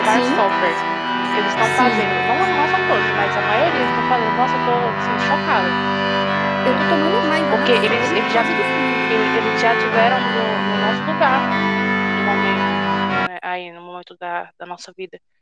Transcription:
Already playing: E1 E2 B2 C5
0.23 G3 E4
0.49 G3 E4 G4 B4
0.75 G3 E4
1.01 B2
1.28 G3 E4
1.55 F#1 F#2 D#4 F#4 A4
1.82 A3 D#4
2.07 F#3
2.34 A3 D#4
2.87 A3 D#4
3.12 D#3 F#4
3.38 A3 D#4
3.64 E1 E2 B3 E4 G4
3.91 B3
4.16 G3
4.42 B3
4.67 G1 G2
4.95 B3
5.19 G3 G4 B4 D5
5.47 B3
6.00 B3
6.26 D3 E5
6.52 B3
6.78 G3 G4 B4 D5
7.04 B3
7.30 D3
7.57 B3
7.82 A1 A2 F#4 A4 C5
8.09 A3 C4
8.34 A3
8.60 A3 C4
9.13 A3 C4
9.39 F#3 A4
9.65 A3 C4
9.90 G1 G2 D4 G4 B4
10.18 B3 D4
10.44 G3
10.72 B3 D4
10.97 G1 G2
11.22 B3 E4
11.50 G3 E4 A4
11.75 B3 E4
12.28 B3 E4
12.54 E3 B4
12.80 B3 E4
13.09 F#1 F#2 C#4 F#4 A#4

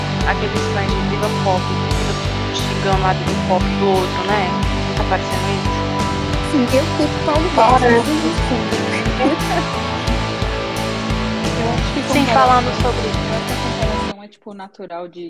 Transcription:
Already playing: G1 G2 D3 G3 B3 D4 G4 A4 F#5 B5
0.04 D3 G3
0.18 G1 G3 B3 D4 G4, kick, crash
0.22 A4, muted distorted electric guitar stroke
0.36 G3 B3 D4 G4
0.41 D3
0.54 G1 D4, snare, crash
0.71 G3 B3 D4 G4
0.89 G1 G2 D3 G3 B3 D4 G4 A4, kick, crash
1.22 G1 G2 D3 G3 B3 D4 G4, tambourine, crash
1.39 G3 B3 D4 G4
1.44 D3
1.56 G1 G2 D3 G3 B3 D4 G4, crash
1.74 D3 G3 B3 D4 G4
1.91 G1 G2 D3 E3 G3 B3 D4 G4 E5 B5, kick, crash
2.25 G1 G2 D3 G3 B3, kick, crash
2.59 G1 G2 D3 G3 D4, tambourine, crash
2.92 D2 G2 D3 G3 B3, kick, crash
3.26 E2 G2 D3 E3 G3, snare, crash
3.60 G2 D3 G3 B3 D4 G4, kick, crash
3.94 G1 G2 D3 E3 G3 B3 D4 G4, tambourine, crash
4.28 D2 G2 D3 G3 B3, crash
4.62 G1 G2 D3 E3 G3 B3 D4 G4, kick, crash
4.97 G1 G2 D3 G3 B3, kick, crash
5.30 G1 G2 D3 G3 D4, tambourine, crash
5.65 G1 G2 D3 G3 B3, kick, crash
5.99 E1 G2 D3 E3 G3, snare, crash
6.33 G2 D3 G3 B3 D4 G4, kick, crash
6.66 G1 G2 D3 E3 G3 B3 D4 G4, tambourine, crash
7.02 E1 G2 D3 G3 B3, crash
7.35 A1 A2 E3 G3 A3 C#4 G4 C#5 A5, kick, crash
7.69 A1 A2 E3 A3, kick, crash
7.88 snare
8.04 A1 A2 E3 A3 C#4, tambourine, crash
8.38 E2 A2 E3 A3, kick, crash
8.71 G2 A2 E3 A3, snare, crash
9.05 A2 E3 G3 A3 C#4 G4, kick, crash
9.39 A1 A2 E3 G3 A3 C#4, tambourine, crash
9.43 G4
9.73 E2 A2 E3 A3, crash
10.07 A1 A2 E3 G3 A3 C#4, kick, crash
10.11 G4
10.42 A1 A2 E3 A3, kick, crash
10.76 A1 A2 E3 A3 C#4, tambourine, crash
11.10 A1 A2 E3 A3, kick, crash
11.44 G1 A2 E3 A3, snare, crash
11.77 A2 E3 G3 A3 C#4 G4, kick, crash
12.12 A1 A2 E3 G3 A3 C#4 G4, tambourine, crash
12.46 G1 A2 E3 A3, crash
12.80 G1 G2 D3 E3 G3 B3 D4 G4 E5 B5, kick, crash
13.14 G1 G2 D3 G3 B3, kick, crash
13.32 snare
13.47 G1 G2 D3 G3 D4, tambourine, crash
13.82 D2 G2 D3 G3 B3, kick, crash

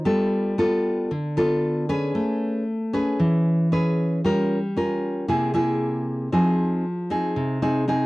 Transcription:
0.05 G3 B3 F4 A4
0.58 B3 F4 A4
1.11 D3
1.37 B3 F4 A4
1.89 C#4 G#4 B4
2.15 A3
2.93 C#4 G#4 B4
3.20 E3
3.72 C#4 G#4 B4
4.24 G3 C#4 F4 A#4
4.77 C#4 F4 A#4
5.28 C3 A#3 E4 G#4
5.54 A#3 E4 G#4
6.32 F3 C4 D#4 G#4
7.10 C4 D#4 G#4
7.36 C3
7.62 C4 D#4 G#4
7.88 C4 D#4 G#4

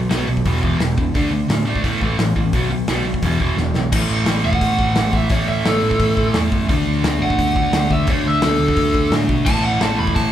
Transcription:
0.09 B1 B2 F#3 B3, snare, open hi-hat
0.28 B1 B2 F#3
0.37 kick
0.45 E1 E2 B2 E3, kick, open hi-hat
0.62 E2 B2 E3, kick
0.79 E1 E2 B2, snare, open hi-hat
0.97 E1 E2 B2, kick
1.14 D2 D3 A3 D4, kick, open hi-hat
1.32 D3 A3
1.49 A2 D3 A3, snare, open hi-hat
1.66 D3 A3 D4
1.75 kick
1.84 A1 A2 E3 A3, kick, open hi-hat
2.01 A1 A2 E3 A3, kick
2.18 A1 A2 E3, snare, open hi-hat
2.36 A1 A2 E3, kick
2.53 B1 B2 F#3 B3, kick, open hi-hat
2.70 B2 F#3
2.88 B1 B2 F#3 B3, snare, open hi-hat
3.04 B1 B2 F#3
3.14 kick
3.22 E1 E2 B2 E3, kick, open hi-hat
3.40 E2 B2 E3, kick
3.57 E1 E2 B2, snare
3.74 B1 E2 B2, snare
3.92 A1 A2 E3, kick, crash
3.96 A3
4.10 A1
4.26 A1, snare, open hi-hat
4.45 E1 F#5
4.53 kick
4.61 A1, kick, open hi-hat
4.78 A1, kick
4.95 A1, snare, open hi-hat
5.13 A1 E5, kick
5.29 A1 A2 E3 A3 C#5, kick, open hi-hat
5.48 A1 E5
5.65 A1 A4, snare, open hi-hat
5.83 A1
5.91 kick
6.00 A1, kick, open hi-hat
6.17 A1, kick
6.34 E2, snare, open hi-hat
6.52 F#2, kick
6.69 D2 D3 A3 D4, kick, open hi-hat
6.87 D2
7.03 D2, snare, open hi-hat
7.21 A1 F#5
7.30 kick
7.39 D2, kick, open hi-hat
7.56 D2, kick
7.72 D2, snare, open hi-hat
7.91 D2 E5, kick
8.07 D2 D3 A3 D4 C#5, kick, open hi-hat
8.25 D2 E5
8.42 D2 A4, snare, open hi-hat
8.60 D2
8.68 kick
8.76 D2, kick, open hi-hat
8.94 D2, kick
9.11 A2, snare, open hi-hat
9.29 B2, kick
9.45 A1 A2 E3 A3 A5, kick, crash
9.64 A1 F#5
9.80 A1 A5, snare, open hi-hat
9.98 E1 B5
10.07 kick
10.15 A1 A5, kick, open hi-hat

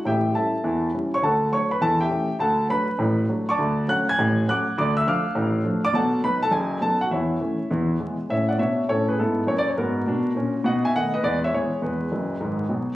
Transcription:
0.05 A1 A2 G4 E5 G5
0.34 G3 C#4 E4 A4 E5 A5
0.64 E2 E3
0.94 G3 C#4 E4
1.14 C#5 C#6
1.22 D2 D3 A4 F#5 A5
1.52 F#3 A3 D4 C#5 C#6
1.71 B4 B5
1.81 E2 E3 A4 A5
2.01 G4 E5 G5
2.10 E3 A3 C#4
2.39 D2 D3 A4 F#5 A5
2.69 F#3 A3 D4 B4 B5
2.99 A1 A2
3.29 F#3 A3 D4
3.49 D5 A5 C#6 D6
3.58 D2 D3
3.88 F#3 A3 C#4 F#5 F#6
4.09 G#5 G#6
4.18 A1 A2
4.48 F#3 A3 C#4 F#5 D6 F#6
4.77 D2 D3 D5 D6
4.97 E5 E6
5.06 F3 A3 D4 F5 D6 F6
5.35 A1 A2
5.64 F3 A3 D4
5.85 D5 D6
5.93 B1 B2 A4 F#5 A5
6.23 F#3 B3 D#4 B4 B5
6.43 A4 A5
6.51 F#1 F#2 G#4 G#5
6.81 F#3 B3 D#4 A4 A5
7.01 F#4 F#5
7.11 E2 E3 E4 C#5 E5
7.40 E3 A3 C#4
7.71 E2 E3
8.00 E3 G#3 B3
8.30 A2 C#4 C#5 E5
8.48 D5 F#5
8.58 B2 D4 C#5 E5
8.89 A2 C#4 A4 C#5
9.08 G#4 B4
9.19 G#2 B3 E4 A4
9.47 F#2 A#3 C#5
9.58 D5
9.68 C#5
9.77 G#2 B3 F#4 A#4
10.06 B2 D4
10.35 A#2 C#4
10.64 B2 D#4 D#5 F#5
10.85 E5 G#5
10.95 D#3 A3 B3 D#5 F#5
11.14 B4 D#5
11.23 E2 G#3 B4 D5
11.44 C#5 E5
11.54 E3 G#3 B3 G#4 C#5
11.82 E2 G#3 G#4 B4
12.12 F#1 F#2
12.40 G#1 G#2
12.69 B1 B2

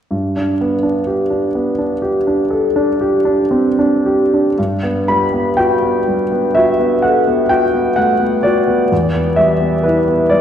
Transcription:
0.11 G2
0.36 D4
0.61 B3
0.83 D4
1.07 G4
1.30 D4
1.55 B3
1.79 D4
2.02 G4
2.27 D4
2.50 A4
2.76 D4
3.01 G4
3.25 D4
3.51 C4
3.79 D4
4.06 G4
4.34 D4
4.58 G2
4.83 B3
5.08 G3 B5
5.33 B3
5.57 F#4 G5
5.82 B3
6.07 G3
6.32 B3
6.55 F#4 E5
6.79 B3
7.02 A4 F#5
7.27 B3
7.49 F#4 G5
7.74 B3
7.96 A3 F#5
8.20 B3
8.43 F#4 D5
8.67 B3
8.92 E2
9.15 B3
9.36 G3 E5
9.60 B3
9.83 E4 B4
10.08 B3
10.30 G3 D5

